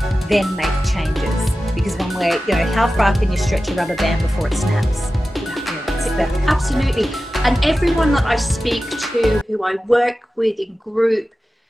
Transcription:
0.00 synth bell F#6, closed hi-hat
0.11 sub bass F#1, supersaw synth F#4 E5, kick
0.21 closed hi-hat
0.32 snare
0.42 synth bell E6, open hi-hat
0.63 sub bass F#1, supersaw synth F#4 C#5 E5 G#5 A5, synth bell E6, clap, closed hi-hat
0.74 synth bell E6
0.84 sub bass F#1, supersaw synth F#4 C#5 E5 G#5 A5, kick, closed hi-hat
1.05 synth bell G#6, kick, closed hi-hat
1.16 snare
1.26 sub bass A1, supersaw synth A3 A4 B4 C#5 B5, closed hi-hat
1.32 closed hi-hat
1.47 sub bass A1, supersaw synth A3 A4 B4 C#5 G#5, kick, closed hi-hat
1.68 closed hi-hat
1.79 sub bass A1, supersaw synth A3 A4 B4 C#5 A5, kick
1.89 closed hi-hat
2.00 snare
2.10 synth bell F#6, open hi-hat
2.21 synth bell F#6, snare
2.31 clap, closed hi-hat
2.52 sub bass A1, supersaw synth A3 A4 B4 C#5 F#5, synth bell F#6, snare, closed hi-hat
2.63 synth bell G#6
2.73 closed hi-hat
2.84 synth bell G#6
2.94 sub bass G#1, supersaw synth G#3 F#4 C5 D#5 G#5, synth bell G#6, closed hi-hat
2.99 closed hi-hat
3.15 kick, closed hi-hat
3.36 synth bell C7, closed hi-hat
3.47 sub bass G#1, supersaw synth G#3 D#5, kick
3.57 closed hi-hat
3.68 snare
3.78 synth bell G#6, open hi-hat
3.89 synth bell C7
3.99 sub bass G#1, supersaw synth G#3 F#4 C5 D#5 G#5, clap, closed hi-hat
4.20 sub bass G#1, supersaw synth G#3 F#4 C5 D#5 C6, kick, closed hi-hat
4.41 kick, closed hi-hat
4.51 snare
4.62 sub bass G#2, supersaw synth G#3 F#4 C5 D#5 G#5, closed hi-hat
4.67 closed hi-hat
4.83 sub bass E1, supersaw synth E4 D#5 G#5, kick, closed hi-hat
5.04 closed hi-hat
5.14 sub bass E1, supersaw synth E4 B4 D#5 F#5 B5, kick
5.25 closed hi-hat
5.35 snare
5.46 synth bell F#6, open hi-hat
5.56 synth bell F#6, snare
5.67 clap, closed hi-hat
5.88 sub bass E1, supersaw synth E4 B4 D#5 F#5 G#5, synth bell F#6, snare, closed hi-hat
5.98 synth bell G#6
6.09 closed hi-hat
6.30 sub bass F#1, supersaw synth F#4 C#5 E5 G#5 A5, closed hi-hat
6.35 closed hi-hat
6.51 kick, closed hi-hat
6.61 synth bell F#6
6.72 synth bell F#6, closed hi-hat
6.82 sub bass F#1, kick
6.93 closed hi-hat
7.03 snare
7.14 synth bell E6, open hi-hat
7.35 sub bass F#1, supersaw synth F#4 C#5 E5 G#5 A5, synth bell E6, clap, closed hi-hat
7.45 synth bell E6
7.56 sub bass F#1, supersaw synth F#4 C#5 E5 G#5 A5, kick, closed hi-hat
7.77 synth bell G#6, kick, closed hi-hat
7.87 snare
7.98 sub bass A1, supersaw synth A3 A4 B4 C#5 B5, closed hi-hat
8.03 closed hi-hat
8.19 sub bass A1, supersaw synth A3, kick, closed hi-hat
8.40 closed hi-hat
8.50 sub bass A1, supersaw synth A3 A4 B4 C#5 A5, kick
8.61 closed hi-hat
8.71 snare
8.82 synth bell F#6, open hi-hat
8.92 synth bell F#6, snare
9.03 clap, closed hi-hat
9.24 sub bass A1, supersaw synth A3 A4 B4 C#5 F#5, synth bell F#6, snare, closed hi-hat
9.34 synth bell G#6

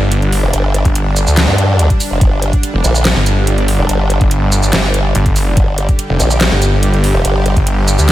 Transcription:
Already playing: detuned saw bass G1, supersaw synth D3 G3 D4, impact
0.12 closed hi-hat
0.22 closed hi-hat
0.32 open hi-hat
0.43 wobble bass F1
0.53 wobble bass G1, closed hi-hat
0.74 closed hi-hat
0.85 detuned saw bass G1, kick, closed hi-hat
0.95 closed hi-hat
1.16 closed hi-hat, shaker
1.27 detuned saw bass D2, shaker
1.37 snare, clap, closed hi-hat
1.48 wobble bass G2
1.58 closed hi-hat
1.79 closed hi-hat
1.90 kick, closed hi-hat
2.00 open hi-hat, shaker
2.11 wobble bass F1
2.21 wobble bass G1, kick, closed hi-hat
2.42 closed hi-hat
2.53 kick, closed hi-hat
2.63 closed hi-hat
2.74 detuned saw bass F1
2.84 wobble bass A#1, closed hi-hat, shaker
2.95 shaker
3.05 snare, clap, closed hi-hat
3.16 detuned saw bass G1
3.26 closed hi-hat, shaker
3.47 closed hi-hat
3.58 closed hi-hat
3.68 open hi-hat
3.79 wobble bass F1
3.89 wobble bass G1, closed hi-hat
4.10 closed hi-hat
4.21 detuned saw bass G1, kick, closed hi-hat
4.31 closed hi-hat
4.52 closed hi-hat, shaker
4.63 detuned saw bass G1, shaker
4.73 wobble bass G1, snare, clap, closed hi-hat
4.94 closed hi-hat
5.15 detuned saw bass G1, closed hi-hat
5.26 kick, closed hi-hat
5.36 open hi-hat, shaker
5.57 wobble bass G1, supersaw synth G4, kick, closed hi-hat
5.78 closed hi-hat
5.89 kick, closed hi-hat
5.99 closed hi-hat
6.10 detuned saw bass F1
6.20 wobble bass A#1, closed hi-hat, shaker
6.31 shaker
6.41 snare, clap, closed hi-hat
6.52 detuned saw bass G1
6.62 closed hi-hat, shaker
6.83 closed hi-hat
6.94 closed hi-hat
7.04 open hi-hat
7.14 wobble bass F1
7.25 wobble bass G1, closed hi-hat
7.46 closed hi-hat
7.57 detuned saw bass G1, kick, closed hi-hat
7.67 closed hi-hat
7.88 closed hi-hat, shaker
7.99 detuned saw bass D2, shaker
8.09 snare, clap, closed hi-hat

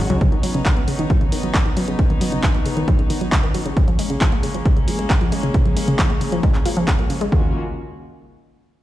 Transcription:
Already playing: string section G#3 C#4 F#4
0.10 analog synth bass C#2, synth arpeggio sound F#3, closed hi-hat
0.21 synth arpeggio sound C#3, string section B3 D#4, kick, closed hi-hat
0.32 synth arpeggio sound D#3, closed hi-hat
0.43 synth arpeggio sound F#3, open hi-hat
0.54 synth arpeggio sound C#3, closed hi-hat
0.66 synth arpeggio sound D#3, kick, clap, closed hi-hat
0.77 synth arpeggio sound B3, closed hi-hat
0.88 synth arpeggio sound C#3, open hi-hat
0.99 synth arpeggio sound D#3, closed hi-hat
1.10 synth arpeggio sound F#3, kick, closed hi-hat
1.21 synth arpeggio sound C#3, closed hi-hat
1.32 synth arpeggio sound D#3, open hi-hat
1.43 synth arpeggio sound F#3, closed hi-hat
1.54 synth arpeggio sound C#3, kick, clap, closed hi-hat
1.66 synth arpeggio sound D#3, closed hi-hat
1.77 synth arpeggio sound F#3, open hi-hat
1.88 synth arpeggio sound C#3, closed hi-hat
1.99 synth arpeggio sound C#3, kick, closed hi-hat
2.10 synth arpeggio sound D#3, closed hi-hat
2.21 synth arpeggio sound F#3, open hi-hat
2.32 synth arpeggio sound C#3, closed hi-hat
2.43 synth arpeggio sound D#3, kick, clap, closed hi-hat
2.54 synth arpeggio sound B3, closed hi-hat
2.66 synth arpeggio sound C#3, open hi-hat
2.77 synth arpeggio sound D#3, closed hi-hat
2.88 synth arpeggio sound F#3, kick, closed hi-hat
2.99 synth arpeggio sound C#3, closed hi-hat
3.10 synth arpeggio sound D#3, open hi-hat
3.21 synth arpeggio sound F#3, closed hi-hat
3.32 synth arpeggio sound C#3, kick, clap, closed hi-hat
3.43 synth arpeggio sound D#3, closed hi-hat
3.54 synth arpeggio sound F#3, open hi-hat
3.66 synth arpeggio sound C#3, closed hi-hat
3.77 synth arpeggio sound C#3, string section G#3 A#3 C#4, kick, closed hi-hat
3.88 synth arpeggio sound F3, closed hi-hat
3.99 synth arpeggio sound G#3, open hi-hat
4.10 synth arpeggio sound C#3, closed hi-hat
4.21 synth arpeggio sound F3, kick, clap, closed hi-hat
4.32 synth arpeggio sound A#3, closed hi-hat
4.43 synth arpeggio sound C#3, open hi-hat
4.54 synth arpeggio sound F3, closed hi-hat
4.65 synth arpeggio sound G#3, kick, closed hi-hat
4.77 synth arpeggio sound C#3, closed hi-hat
4.88 synth arpeggio sound F3, open hi-hat
4.99 synth arpeggio sound G#3, closed hi-hat
5.10 synth arpeggio sound C#3, kick, clap, closed hi-hat
5.21 synth arpeggio sound F3, closed hi-hat
5.32 synth arpeggio sound G#3, open hi-hat
5.43 synth arpeggio sound C#3, closed hi-hat
5.54 synth arpeggio sound C#3, kick, closed hi-hat
5.66 synth arpeggio sound F3, closed hi-hat
5.77 synth arpeggio sound G#3, open hi-hat
5.88 synth arpeggio sound C#3, closed hi-hat
5.99 synth arpeggio sound F3, kick, clap, closed hi-hat
6.10 synth arpeggio sound A#3, closed hi-hat
6.21 synth arpeggio sound C#3, open hi-hat
6.32 synth arpeggio sound F3, closed hi-hat
6.43 synth arpeggio sound G#3, kick, closed hi-hat
6.54 synth arpeggio sound C#3, clap, closed hi-hat
6.66 synth arpeggio sound F4, open hi-hat
6.77 synth arpeggio sound F3, closed hi-hat
6.88 synth arpeggio sound C#3, kick, clap, closed hi-hat
6.99 synth arpeggio sound A#3, closed hi-hat
7.10 synth arpeggio sound C#3, open hi-hat
7.21 synth arpeggio sound G#3, closed hi-hat
7.32 analog synth bass D#2, synth arpeggio sound C#3, string section D#3 A#3 C#4 F4 F#4, kick

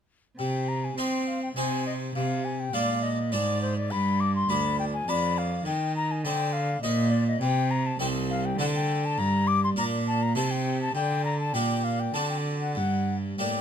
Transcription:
0.38 cello C3, harpsichord C3, flute G5
0.68 flute A#5
0.84 flute G#5
0.97 cello C4, harpsichord C4 D#4 C5, flute G5
1.28 flute F5
1.43 flute G5
1.56 cello C3, harpsichord C3 C4 D#4 C5, flute G#5
1.87 flute D#5
2.15 cello C3, harpsichord C3, flute F5
2.45 flute G#5
2.60 flute G5
2.73 cello A#2, harpsichord A#2 G#3 D4 D5, flute F5
3.03 flute D#5
3.32 harpsichord G#2 G#3 D4 D5, cello G#2, flute D5
3.62 flute C5
3.78 flute D5
3.91 harpsichord G2, cello G2, flute B5
4.20 flute D6
4.36 flute C6
4.49 harpsichord D2 D4 D5, cello D2, flute B5
4.79 flute G5
4.94 flute G#5
5.07 cello F2, harpsichord F2 D4 D5, flute B5
5.38 flute F5
5.65 cello D#3, harpsichord D#3, flute G5
5.96 flute A#5
6.11 flute G#5
6.24 cello D3, harpsichord D3 D#4 C5, flute G5
6.53 flute F5
6.82 cello A#2, harpsichord A#2 D#4 C5, flute D#5
7.11 flute D5
7.28 flute D#5
7.41 cello C3, harpsichord C3, flute G5
7.71 flute A#5
7.86 flute A5
7.99 harpsichord C2 A3 D#4 C5, cello C2, flute G5
8.30 flute F5
8.45 flute G5
8.59 harpsichord D3 A3 D4 C5, cello D3, flute F#5
8.75 flute G5
9.05 flute A5
9.18 harpsichord G2, cello G2, flute A#5
9.48 flute D6
9.64 flute C6
9.76 harpsichord A#2 D4 A#4, cello A#2, flute A#5
10.08 flute A5
10.23 flute A#5
10.35 harpsichord C3 A3 D#4 C5, cello C3, flute A5
10.51 flute G5
10.82 flute A5
10.95 harpsichord D3, cello D3, flute G5
11.25 flute A#5
11.40 flute A5
11.54 cello A#2, harpsichord A#2 A#3 D4 G4, flute G5
11.84 flute F5
12.00 flute G5
12.14 harpsichord D3 C4 D4 F#4, cello D3, flute A5
12.30 flute G5
12.61 flute F#5
12.75 harpsichord G2, cello G2, flute F#5
13.38 harpsichord A2 A#3 D4 G4, cello A2, flute G5

